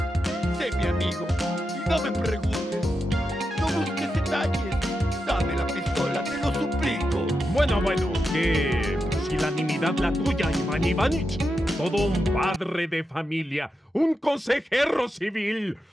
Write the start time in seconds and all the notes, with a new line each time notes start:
Already playing: G#3 D#4 F4 C5 F5
0.15 F2, kick, closed hi-hat
0.25 G#3 D#4 F4 C5 F5, snare, clap, closed hi-hat
0.43 F3 D#4 F4 G#4 C5, kick, closed hi-hat
0.54 open hi-hat
0.72 C2 D#4 F4 G#4 C5, closed hi-hat
0.83 F2 G#3 D#4 F4 G#4 C5 D#5, kick, closed hi-hat
1.01 closed hi-hat
1.11 closed hi-hat, tambourine
1.29 F2 F5, kick, snare, closed hi-hat
1.40 F3 G#3 D#4 F4 G#4 C5, snare, clap, closed hi-hat, tambourine
1.58 closed hi-hat
1.69 F3, open hi-hat, tambourine
1.86 F3 D#4 F4 G#4 C5, kick, closed hi-hat
1.97 G3 D#4 F4 C5, closed hi-hat, tambourine
2.04 G#3
2.15 F2, closed hi-hat
2.26 kick, closed hi-hat, tambourine
2.43 F2, kick, closed hi-hat
2.54 G#3 D#4 F4 C5, snare, clap, closed hi-hat, tambourine
2.72 F3, closed hi-hat
2.83 G1 G3 C#4 F4 A#4, kick, open hi-hat, tambourine
3.01 closed hi-hat
3.11 A#3 F4 G4 A#4 C#5 F5, kick, closed hi-hat
3.29 A#5, closed hi-hat
3.40 C4, closed hi-hat, tambourine
3.51 G#5
3.58 G1, muted clean electric guitar stroke, kick, snare, closed hi-hat
3.68 G2 G3 C#4 F4 G4 A#4 C#5 G5, muted clean electric guitar stroke, snare, clap, closed hi-hat, tambourine
3.86 C4 F5, closed hi-hat
3.97 G2 C#4, open hi-hat, tambourine
4.09 D#5
4.15 G2 F4 G4 A#4 C#5, kick, closed hi-hat
4.26 G3 C#4 F4 A#4 F5, muted clean electric guitar stroke, closed hi-hat, tambourine
4.43 F2 F4 G4 A#4 C#5, closed hi-hat
4.54 C4, kick, closed hi-hat, tambourine
4.72 G1 C4, kick, closed hi-hat
4.83 G3 A#3 C#4 F4 A#4, snare, clap, closed hi-hat, tambourine
5.00 G2 F4 G4 A#4 C#5, kick, closed hi-hat
5.12 muted clean electric guitar stroke, open hi-hat, tambourine
5.29 G#1 C4 F4 G4 A#4 C#5, closed hi-hat
5.40 C#2 G#3 B3 C#4 F4 G#4 B4 C#5, kick, closed hi-hat
5.58 closed hi-hat
5.69 C#4, closed hi-hat, tambourine
5.86 C#2, muted clean electric guitar stroke, kick, snare, closed hi-hat
5.96 C#3 G#3 C#4 F4 G#4 B4 C#5, muted clean electric guitar stroke, snare, clap, closed hi-hat, tambourine
6.14 C#4, closed hi-hat
6.25 C#3 D#4, open hi-hat, tambourine
6.43 C#3 F4 G#4 B4 C#5, kick, closed hi-hat
6.54 G#3 C#4 F4 B4, muted clean electric guitar stroke, closed hi-hat, high tom
6.72 C#2, closed hi-hat
6.83 C#4 F4 B5, closed hi-hat, mid tom
7.01 C#2 C#4, closed hi-hat
7.11 G#3 C#4 F4 B4 G#5, muted clean electric guitar stroke, closed hi-hat, mid tom
7.29 C#3 A#3 F#5, closed hi-hat, mid tom
7.40 G#3 F5, floor tom, open hi-hat
7.58 C#2, closed hi-hat, floor tom
7.69 F#1 E3 F#3 A3 C#4 E4 F#4 A4 C#5, kick, closed hi-hat
7.87 closed hi-hat
7.97 muted clean electric guitar stroke, kick, closed hi-hat, tambourine
8.12 E1 E4, kick, snare, closed hi-hat
8.25 E3 F#3 A3 C#4 F#4 A4, snare, clap, closed hi-hat, tambourine
8.43 A1, closed hi-hat
8.54 E3 F#3 A3 C#4 E4 F#4 G#4 A4 C#5, kick, open hi-hat, tambourine
8.72 F#1, kick, closed hi-hat
8.80 G4, closed hi-hat, tambourine
8.84 F#1 G#4
9.01 E4 F#4 A4 C#5, closed hi-hat
9.12 C#4 F#4, kick, closed hi-hat, tambourine
9.30 E1, closed hi-hat
9.40 snare, clap, closed hi-hat, tambourine
9.58 B3, closed hi-hat
9.69 E3 F#3 A3 C#4 E4 F#4 A4 C#5, muted clean electric guitar stroke, open hi-hat, tambourine
9.86 A3 C#4, closed hi-hat
9.97 F#1 E3 F#3 A3 C#4 F#4, closed hi-hat
10.15 closed hi-hat
10.26 muted clean electric guitar stroke, kick, closed hi-hat, tambourine
10.43 E1 E4 F#4 A4 C#5, kick, snare, closed hi-hat
10.54 E3 F#3 A3 C#4 F#4, snare, clap, closed hi-hat, tambourine
10.72 A1, closed hi-hat
10.83 E3 F#3 A3 C#4 A4, kick, open hi-hat, tambourine
11.01 F#1, kick, closed hi-hat
11.12 F#1, closed hi-hat, tambourine
11.29 closed hi-hat
11.40 C#4 E4, kick, closed hi-hat, tambourine
11.58 E1, kick, closed hi-hat
11.68 A3, snare, clap, closed hi-hat, tambourine
11.83 D4, muted clean electric guitar stroke, closed hi-hat
11.97 G#1 D3 F#3 G#3 B3 D4 F#4 G#4 B4, open hi-hat, tambourine
12.15 G#3, closed hi-hat
12.26 G#3 D4 F#4 G#4 B4, kick, closed hi-hat
12.43 closed hi-hat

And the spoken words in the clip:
Sé mi amigo y no me preguntes. No busques detalles. Dame la pistola, te lo suplico. Bueno, bueno, qué pusilanimidad la tuya, Iván Ivanich. Todo un padre de familia, un consejero civil.